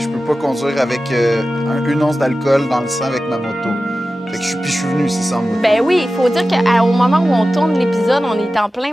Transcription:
0.00 2.59 C#3 medium
0.00 4.22 A#3 medium
0.00 8.56 A#3 medium
0.00 3.63 D#4 medium
0.00 0.95 A#4 medium
0.00 8.56 A#4 medium
0.00 0.81 D#6 medium
0.52 1.32 D#4 medium
0.63 2.07 C#6 medium
0.90 1.32 C#5 medium
1.15 4.02 F4 medium
1.32 2.62 A#4 medium
1.90 4.77 D#6 medium
2.58 8.56 F#3 medium
2.58 3.01 C#5 medium
2.92 8.56 C#4 medium
3.01 3.44 D#5 loud
3.09 5.97 A#4 medium
3.44 4.27 F5 loud
3.64 6.53 G#3 medium
3.82 8.56 A#4 medium
4.27 4.71 F#5 loud
4.69 5.97 F#4 medium
5.97 7.25 G#4 loud
7.25 7.70 F#4 medium
7.69 8.56 A#4 medium

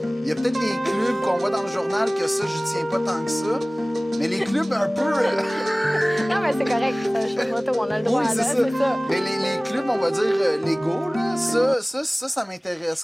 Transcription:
0.00 0.38 A#3 medium
0.00 0.38 A#4 medium
0.37 0.71 C4 medium
0.37 maracas medium
0.54 1.40 C5 loud
0.54 maracas medium
0.71 0.87 G5 medium
0.88 1.22 G4 medium
0.88 1.39 G5 medium
0.88 maracas medium
1.05 maracas medium
1.22 1.56 C5 medium
1.39 2.43 G4 medium
1.39 maracas medium
1.57 1.89 G5 medium
1.57 maracas medium
1.74 2.06 G4 medium
1.90 2.42 G5 medium
1.90 maracas medium
2.07 2.42 G4 medium
2.07 maracas medium
2.41 2.76 D#3 medium
2.41 2.92 A#4 loud
2.41 maracas medium
2.57 maracas medium
2.75 2.91 A#4 medium
2.92 3.27 A#3 medium
2.92 3.44 A#4 medium
2.92 4.25 A#4 medium
2.92 maracas medium
3.08 maracas medium
3.27 3.61 D#4 medium
3.44 maracas medium
3.61 3.94 A#4 medium
3.61 maracas medium
3.78 4.11 A#3 medium
3.95 4.47 A#4 medium
3.95 maracas medium
4.12 4.46 A#3 medium
4.12 maracas medium
4.46 4.81 G3 medium
4.46 maracas medium
4.62 maracas medium
4.81 4.97 D5 medium
4.97 5.32 D4 medium
4.97 5.51 A#4 medium
4.97 5.49 D5 medium
4.97 maracas medium
5.14 maracas medium
5.32 5.49 G4 medium
5.49 6.00 A4 loud
5.49 maracas medium
5.66 6.00 A4 medium
5.66 maracas medium
5.84 6.18 D3 medium
6.01 6.55 F4 medium
6.01 6.52 A4 medium
6.01 maracas medium
6.17 6.52 A3 medium
6.17 maracas medium
6.51 6.87 C4 medium
6.51 7.04 G4 medium
6.51 maracas medium
6.70 maracas medium
6.87 7.03 G5 medium
7.04 7.38 G4 medium
7.04 7.55 G5 medium
7.04 maracas medium
7.21 maracas medium
7.39 7.56 C5 medium
7.56 maracas medium
7.73 8.06 A#4 medium
7.73 maracas medium
7.90 8.24 D#3 medium
8.07 8.58 A#4 medium
8.07 maracas medium
8.24 8.58 A#3 medium
8.24 maracas medium
8.58 8.92 C4 medium
8.74 9.11 C5 loud
8.92 9.08 G5 medium
9.09 9.43 G4 medium
9.09 9.63 A4 medium
9.09 9.61 G5 medium
9.43 9.77 C5 medium
9.61 10.11 G4 loud
9.77 10.29 G5 medium
9.94 10.27 G4 medium
10.12 10.65 G4 medium
10.29 10.63 G4 medium
10.63 10.97 D#3 medium
10.63 11.16 D#4 medium
11.14 11.49 A#3 medium
11.14 11.68 F4 medium
11.49 11.75 D#4 medium
11.66 11.75 D#4 medium

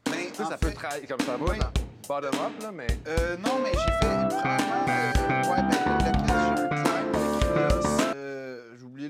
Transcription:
0.06 snare loud
0.06 clap medium
0.06 closed hi-hat medium
0.34 closed hi-hat medium
0.62 kick loud
0.62 closed hi-hat medium
0.90 closed hi-hat medium
1.19 snare loud
1.19 clap medium
1.19 closed hi-hat medium
1.47 kick medium
1.47 closed hi-hat medium
1.61 kick medium
1.76 kick loud
1.76 closed hi-hat medium
2.04 closed hi-hat medium
2.32 snare loud
2.32 clap loud
2.32 closed hi-hat medium
2.60 closed hi-hat medium
2.89 kick loud
2.89 closed hi-hat medium
3.17 kick medium
3.17 closed hi-hat medium
3.45 3.73 C5 medium
3.45 snare loud
3.45 clap medium
3.45 closed hi-hat medium
3.74 4.27 E5 medium
3.74 kick medium
3.74 closed hi-hat medium
3.88 kick medium
4.02 4.26 C2 loud
4.02 4.39 D4 medium
4.02 4.39 E4 medium
4.02 4.40 G4 medium
4.02 4.40 B4 medium
4.02 kick loud
4.02 closed hi-hat medium
4.30 4.84 G5 loud
4.30 closed hi-hat medium
4.44 4.56 C3 loud
4.58 4.96 D4 medium
4.58 4.96 E4 medium
4.58 4.96 G4 medium
4.58 4.96 D5 medium
4.58 snare loud
4.58 clap loud
4.58 closed hi-hat loud
4.87 5.10 B2 medium
4.87 5.14 G5 loud
4.87 open hi-hat medium
5.15 5.52 D4 medium
5.15 5.52 E4 medium
5.15 5.53 G4 medium
5.15 5.53 B4 medium
5.15 5.74 G5 loud
5.15 muted slap bass stroke soft
5.15 kick loud
5.15 closed hi-hat medium
5.29 5.41 C3 medium
5.43 closed hi-hat loud
5.57 5.69 C2 medium
5.71 6.09 D4 medium
5.71 6.09 E4 medium
5.71 6.09 G4 medium
5.71 6.09 B4 medium
5.71 6.01 F#5 loud
5.71 snare loud
5.71 clap loud
5.71 closed hi-hat medium
5.86 5.98 D2 medium
6.00 6.12 C2 medium
6.00 6.14 F#5 medium
6.00 kick medium
6.00 closed hi-hat medium
6.14 6.26 C#2 medium
6.14 kick medium
6.28 6.52 D2 loud
6.28 8.13 D3 medium
6.28 8.13 F3 medium
6.28 8.13 C4 medium
6.28 6.65 D4 medium
6.28 8.13 D4 medium
6.28 6.65 F4 medium
6.28 6.66 A4 medium
6.28 6.66 C5 loud
6.28 6.82 F5 loud
6.28 kick loud
6.28 closed hi-hat loud
6.56 closed hi-hat medium
6.71 6.83 D3 medium
6.85 7.22 E4 medium
6.85 7.22 F4 medium
6.85 7.22 A4 medium
6.85 7.22 C5 medium
6.85 6.99 E5 loud
6.85 snare loud
6.85 clap loud
6.85 closed hi-hat loud
7.13 7.37 D2 medium
7.13 8.01 D5 loud
7.13 open hi-hat medium
7.41 7.79 E4 medium
7.41 7.79 F4 medium
7.41 7.79 A4 medium
7.41 7.79 C5 medium
7.41 muted slap bass stroke soft
7.41 kick loud
7.41 closed hi-hat medium
7.56 7.68 D3 loud
7.70 kick loud
7.70 closed hi-hat loud
7.84 7.96 D2 medium
7.98 8.13 E4 medium
7.98 8.13 F4 medium
7.98 8.13 A4 medium
7.98 8.13 C5 loud
7.98 8.13 E5 loud
7.98 snare loud
7.98 clap loud
7.98 closed hi-hat medium

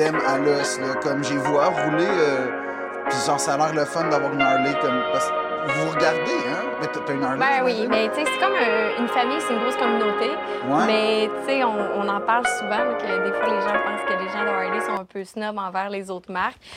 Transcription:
0.00 0.13 G1 medium
0.00 0.17 A#2 medium
0.00 0.11 A#3 medium
0.00 0.10 D#4 medium
0.00 0.11 D#4 soft
0.00 0.11 F#4 medium
0.00 0.12 F#4 soft
0.00 0.12 A#4 medium
0.00 0.11 D#5 medium
0.13 1.09 G#1 medium
0.13 1.09 G#2 medium
0.13 2.05 G#3 medium
0.13 2.05 C4 medium
0.13 2.05 D#4 medium
0.13 2.06 D#4 medium
0.13 2.05 F#4 medium
0.13 2.06 F#4 medium
0.13 0.22 B4 medium
0.18 0.23 B4 medium
0.18 2.09 C5 medium
0.24 1.47 C5 medium
1.13 1.42 C2 medium
1.44 1.74 B1 medium
1.44 1.61 F#5 soft
1.44 1.60 A#5 medium
1.61 1.77 F5 medium
1.61 1.77 G#5 medium
1.77 2.07 C2 medium
1.77 1.91 D#5 soft
1.77 1.93 F#5 medium
1.93 2.24 C5 soft
1.93 2.24 D#5 medium
2.08 3.03 C#2 medium
2.08 3.02 C#3 medium
2.08 2.17 A3 soft
2.08 3.04 C#4 medium
2.08 3.05 C#4 medium
2.08 3.06 F#4 medium
2.08 3.07 F#4 medium
2.08 2.16 A4 medium
2.08 3.05 C#5 medium
2.17 3.11 A#3 medium
2.17 3.10 A#4 medium
3.05 3.37 C#2 medium
3.05 3.99 C#3 medium
3.05 4.04 G#3 medium
3.05 4.03 C#4 medium
3.05 4.04 C#4 medium
3.05 3.13 E4 soft
3.05 4.04 F4 medium
3.05 4.04 G#4 medium
3.05 4.04 C#5 medium
3.13 4.07 F4 medium
3.39 3.69 C#2 medium
3.71 4.01 D2 medium
4.01 4.96 D#2 medium
4.01 4.96 D#3 medium
4.01 5.94 F#3 medium
4.01 5.94 A#3 medium
4.01 5.92 D#4 medium
4.01 5.94 D#4 medium
4.01 5.94 F#4 medium
4.01 5.94 A#4 medium
4.05 4.11 A4 medium
4.12 5.98 A#4 medium
4.39 4.68 F5 medium
4.71 5.63 F#4 medium
4.71 5.63 A#4 medium
4.71 5.34 D#5 loud
5.01 5.30 F#2 medium
5.33 5.63 A1 medium
5.33 5.65 D#5 medium
5.65 5.95 A#1 medium
5.65 5.82 C#5 medium
5.95 6.91 B1 loud
5.95 6.90 B2 medium
5.95 7.87 F#3 medium
5.95 7.87 B3 medium
5.95 7.86 D#4 medium
5.95 7.87 D#4 medium
5.95 7.88 F#4 soft
5.95 7.87 B4 medium
5.99 6.92 D#4 medium
5.99 6.92 F#4 medium
5.99 6.05 A#4 medium
5.99 6.68 B4 medium
6.06 7.92 B4 medium
6.95 7.25 D#2 medium
7.27 7.57 F#1 medium
7.59 7.89 G1 medium
7.90 8.85 G#1 medium
7.90 8.85 G#2 medium
7.90 9.83 F#3 medium
7.90 9.81 G#3 medium
7.90 9.82 C4 medium
7.90 9.83 C4 medium
7.90 9.82 D#4 medium
7.90 9.83 D#4 medium
7.90 9.83 F#4 medium
7.90 9.83 G#4 medium
7.94 9.83 C5 medium
8.26 8.55 C5 medium
8.59 8.90 A#4 medium
8.89 9.18 C2 medium
8.89 11.12 C4 medium
8.89 11.12 D#4 medium
8.89 11.16 G#4 medium
9.21 9.51 B1 medium
9.53 9.83 C2 medium
9.85 10.79 C#2 medium
9.85 10.82 C#3 medium
9.85 10.79 C#3 medium
9.85 10.83 F#3 medium
9.85 10.80 G#3 medium
9.85 10.82 G#3 medium
9.85 10.83 F#4 medium
9.85 9.92 G4 medium
9.85 10.82 G#4 medium
9.92 10.86 G#4 medium
10.81 11.12 C#2 medium
10.81 11.76 C#3 medium
10.81 11.80 C#3 medium
10.81 11.79 F3 medium
10.81 11.77 G#3 medium
10.81 11.80 G#3 medium
10.81 11.78 F4 medium
10.81 10.90 G4 medium
10.81 11.81 G#4 medium
10.90 11.78 G#4 medium
11.15 11.45 E1 medium
11.48 11.78 F1 medium
11.78 12.41 F#1 medium
11.78 12.77 F3 medium
11.78 12.77 F#3 medium
11.78 12.22 G#3 soft
11.78 12.22 A#3 soft
11.78 12.77 A#3 medium
11.78 12.23 F4 soft
11.78 12.77 G#4 medium
12.45 12.75 B1 medium
12.45 12.52 F#5 medium
12.77 13.38 A#1 medium
12.77 13.70 G#3 soft
12.77 13.74 G#3 medium
12.77 13.74 D4 soft
12.77 13.71 D4 soft
12.77 13.74 F4 soft
12.77 13.71 F4 medium
12.77 13.74 A#4 medium
12.77 13.11 D5 medium
13.09 13.36 A#4 medium
13.34 13.42 D5 medium
13.41 13.68 B4 medium
13.66 13.74 D#5 medium
13.73 14.35 F#1 medium
13.73 14.97 F#3 soft
13.73 14.97 F#3 medium
13.73 14.97 C#4 soft
13.73 14.97 D#4 medium
13.73 14.97 F4 medium
13.73 14.97 C#5 medium
13.73 14.05 C#5 medium
13.73 14.97 F5 soft
14.07 14.40 C#5 medium
14.39 14.97 A#1 medium
14.39 14.65 A#4 medium
14.64 14.71 G#4 soft
14.72 14.97 F#4 medium

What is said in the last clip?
aime à l'os. Comme j'ai vois rouler, euh, puis genre, ça a l'air le fun d'avoir une Harley. comme parce... Vous vous regardez, hein? Mais t'as une Harley? Ben oui, mais tu sais, c'est comme euh, une famille, c'est une grosse communauté. Ouais. Mais tu sais, on, on en parle souvent, là, que des fois, les gens pensent que les gens de Harley sont un peu snobs envers les autres marques.